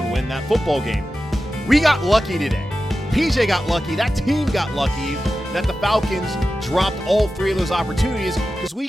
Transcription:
Already playing: picked electric bass F2, twelve-string acoustic guitar A3 C4, clean electric guitar D4 F4
0.00 twelve-string acoustic guitar G4 A4
0.13 picked electric bass D2, twelve-string acoustic guitar D3 A3 C4 G4 A4, clean electric guitar G4 A4 C5, kick, closed hi-hat
0.35 clean electric guitar F4 A4, open hi-hat
0.45 twelve-string acoustic guitar C4 G4 A4
0.54 picked electric bass A1, clean electric guitar D4 A4, kick, snare, closed hi-hat
0.74 picked electric bass D2, twelve-string acoustic guitar A3 C4 G4 A4, clean electric guitar D4 F4, open hi-hat
0.94 kick, closed hi-hat
1.03 twelve-string acoustic guitar C4 G4 A4
1.14 picked electric bass D2, clean electric guitar E4 G4, open hi-hat
1.33 picked electric bass C2, twelve-string acoustic guitar A3 C4 G4 A4, kick, snare, closed hi-hat
1.52 picked electric bass C2, twelve-string acoustic guitar A3 C4 G4 A4, clean electric guitar F4 A4, open hi-hat
1.72 picked electric bass G1, twelve-string acoustic guitar G3 D4 F4 B4, clean electric guitar G4 B4, kick, closed hi-hat
1.92 clean electric guitar E4 G4, open hi-hat
2.01 twelve-string acoustic guitar D4 F4 B4
2.12 picked electric bass D2, clean electric guitar D4 G4, kick, snare, closed hi-hat
2.31 picked electric bass G2, twelve-string acoustic guitar G3 D4 F4 B4, clean electric guitar D4 F4, open hi-hat
2.51 picked electric bass G2, clean electric guitar B4, kick, closed hi-hat
2.60 twelve-string acoustic guitar D4 F4 B4
2.71 picked electric bass G1, clean electric guitar E4 G4 A4, open hi-hat
2.90 picked electric bass G1, twelve-string acoustic guitar G3 D4 F4 B4, clean electric guitar F4 G4 A4, kick, snare, closed hi-hat
3.09 picked electric bass B1, twelve-string acoustic guitar G3 D4 F4 B4, clean electric guitar D4 F4 A4, open hi-hat
3.28 picked electric bass G1, twelve-string acoustic guitar G3 D4 F4 B4, clean electric guitar D4 F4 B4, kick, closed hi-hat
3.36 clean electric guitar C5
3.43 clean electric guitar B4
3.49 clean electric guitar F4 A4, open hi-hat
3.57 twelve-string acoustic guitar D4 F4 B4
3.68 picked electric bass D2, clean electric guitar D4 G4 B4, kick, snare, closed hi-hat
3.87 picked electric bass G2, twelve-string acoustic guitar G3 D4 F4 B4, clean electric guitar D4 F4, open hi-hat
4.07 picked electric bass G2, kick, closed hi-hat
4.17 twelve-string acoustic guitar D4 F4 B4
4.28 picked electric bass G1, clean electric guitar E4 G4, open hi-hat
4.47 picked electric bass G1, twelve-string acoustic guitar G3 D4 F4 B4, kick, snare
4.66 picked electric bass B1, twelve-string acoustic guitar G3 D4 F4 B4, clean electric guitar G4 B4, open hi-hat
4.85 picked electric bass C2, twelve-string acoustic guitar G3 C4 E4 A4, clean electric guitar E4 G4 A4, kick, crash, tambourine
5.05 clean electric guitar F4 A4, open hi-hat, tambourine
5.14 twelve-string acoustic guitar C3 E3 G3 C4 E4 A4
5.25 clean electric guitar E4 A4 C5, kick, snare, tambourine
5.34 twelve-string acoustic guitar G3 C4 E4 A4
5.45 clean electric guitar A4 C5, open hi-hat, tambourine
5.64 twelve-string acoustic guitar G3 C4 E4 A4, clean electric guitar B4, kick, closed hi-hat, tambourine
5.84 picked electric bass C2, clean electric guitar B4 D5, open hi-hat
5.93 twelve-string acoustic guitar G3 C4 E4 A4
6.03 clean electric guitar A4 C5, kick, snare, closed hi-hat, tambourine
6.13 twelve-string acoustic guitar C3 E3 G3 C4 E4 A4
6.22 picked electric bass B1, clean electric guitar G4 B4, open hi-hat, tambourine
6.42 picked electric bass C2, twelve-string acoustic guitar G3 C4 E4 A4, clean electric guitar E4 G4, kick, closed hi-hat, tambourine
6.61 clean electric guitar F4 A4, open hi-hat, tambourine
6.71 twelve-string acoustic guitar C3 E3 G3 C4 E4 A4
6.81 clean electric guitar E4 A4, kick, snare, closed hi-hat, tambourine
6.90 twelve-string acoustic guitar G3 C4 E4 A4
7.00 clean electric guitar A4 C5, open hi-hat, tambourine
7.19 twelve-string acoustic guitar G3 C4 E4 A4, kick, closed hi-hat, tambourine
7.39 picked electric bass C2, clean electric guitar B4 D5, open hi-hat
7.49 twelve-string acoustic guitar G3 C4 E4 A4
7.59 clean electric guitar A4 C5, kick, snare, tambourine
7.68 twelve-string acoustic guitar C3 E3 G3 C4 E4 A4
7.78 picked electric bass B1, clean electric guitar F4 A4, open hi-hat, tambourine
7.97 picked electric bass C2, twelve-string acoustic guitar G3 C4 E4 A4, clean electric guitar E4 G4 A4, kick, closed hi-hat, tambourine
8.16 clean electric guitar F4 A4, open hi-hat, tambourine
8.27 twelve-string acoustic guitar C3 E3 G3 C4 E4 A4
8.37 clean electric guitar E4 A4 C5, kick, snare, closed hi-hat, tambourine
8.46 twelve-string acoustic guitar G3 C4 E4 A4
8.56 clean electric guitar A4 C5, open hi-hat, tambourine

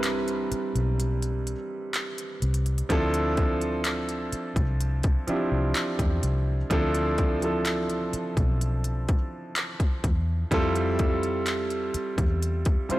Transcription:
Already playing: fingered electric bass C2, grand piano G3 C4 D4 E4 A#4 B4
0.03 clap, closed hi-hat
0.28 closed hi-hat
0.52 muted fingered electric bass stroke, closed hi-hat
0.75 fingered electric bass B1, closed hi-hat
1.00 closed hi-hat
1.22 closed hi-hat
1.47 closed hi-hat
1.94 clap, closed hi-hat
2.18 closed hi-hat
2.42 fingered electric bass C2, closed hi-hat
2.54 closed hi-hat
2.66 closed hi-hat
2.78 closed hi-hat
2.89 fingered electric bass D2, grand piano F3 C4 D4 E4 A4, kick, closed hi-hat
3.14 closed hi-hat
3.37 kick, closed hi-hat
3.61 closed hi-hat
3.85 clap, closed hi-hat
4.09 closed hi-hat
4.33 muted fingered electric bass stroke, closed hi-hat
4.56 fingered electric bass C2, kick, closed hi-hat
4.81 closed hi-hat
5.03 kick, closed hi-hat
5.27 grand piano F3 C4 D4 E4 G4, muted fingered electric bass stroke, closed hi-hat
5.52 fingered electric bass C2
5.75 clap, closed hi-hat
5.99 fingered electric bass E2, kick, closed hi-hat
6.23 fingered electric bass C2, closed hi-hat
6.70 fingered electric bass D2, grand piano F3 C4 D4 E4 A4, kick, closed hi-hat
6.95 closed hi-hat
7.18 kick, closed hi-hat
7.41 grand piano F3 C4 D4 E4 A4, closed hi-hat
7.65 clap, closed hi-hat
7.90 closed hi-hat
8.13 muted fingered electric bass stroke, closed hi-hat
8.37 fingered electric bass B1, kick, closed hi-hat
8.61 closed hi-hat
8.84 closed hi-hat
9.09 kick, closed hi-hat
9.56 clap, closed hi-hat
9.80 kick, closed hi-hat
10.04 fingered electric bass E2, kick, closed hi-hat
10.51 fingered electric bass F2, grand piano G3 C4 E4 F4 A4, kick, closed hi-hat
10.76 closed hi-hat
10.99 kick, closed hi-hat
11.23 closed hi-hat
11.46 clap, closed hi-hat
11.70 closed hi-hat
11.94 muted fingered electric bass stroke, closed hi-hat
12.18 fingered electric bass E2, kick, closed hi-hat
12.43 closed hi-hat
12.65 kick, closed hi-hat
12.89 grand piano G3 C4 E4 F4 C5, muted fingered electric bass stroke, closed hi-hat

